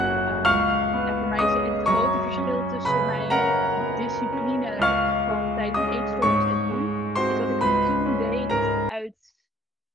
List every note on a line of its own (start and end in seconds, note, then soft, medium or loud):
0.00 0.43 F#1 medium
0.00 0.43 F#2 medium
0.00 0.28 A#3 medium
0.00 0.43 C#4 soft
0.00 0.43 F#4 medium
0.00 0.43 F#5 medium
0.00 0.49 G#5 medium
0.00 0.45 C#6 medium
0.00 0.46 F#6 medium
0.00 0.49 G#6 loud
0.45 1.85 C#2 medium
0.45 1.36 F5 medium
0.45 1.36 C#6 medium
0.45 1.39 F6 loud
0.93 1.69 B3 medium
1.39 1.85 C#4 soft
1.39 1.85 G#4 medium
1.39 1.85 D#5 medium
1.39 1.88 D#6 medium
1.86 4.80 F#2 medium
1.86 2.81 C#5 medium
1.86 2.81 A#5 medium
1.86 2.84 C#6 loud
2.38 3.13 C#4 medium
2.85 3.61 C#3 medium
2.85 3.29 B4 medium
2.85 3.31 B5 medium
3.30 4.12 C#4 medium
3.30 4.80 A#4 medium
3.30 4.80 F#5 medium
3.30 4.83 A#5 loud
3.80 4.33 B3 soft
4.33 4.84 C#4 medium
4.79 6.18 C#2 medium
4.79 5.73 F5 medium
4.79 5.73 C#6 medium
4.79 5.77 F6 loud
5.30 6.05 G#3 medium
5.74 6.20 C#4 soft
5.74 6.20 G#4 soft
5.74 6.20 D#5 medium
5.74 6.23 D#6 medium
6.22 7.58 G#2 medium
6.22 7.13 C#5 medium
6.22 7.16 C#6 loud
6.71 7.44 G#3 medium
7.15 7.58 C4 soft
7.15 7.58 F#4 soft
7.15 7.59 C5 medium
7.15 7.61 C6 medium
7.61 8.89 C#2 medium
7.61 8.47 B4 medium
7.61 8.51 B5 medium
8.06 8.78 C#4 medium
8.50 8.89 G#2 soft
8.50 8.89 A#4 medium
8.50 8.89 A#5 medium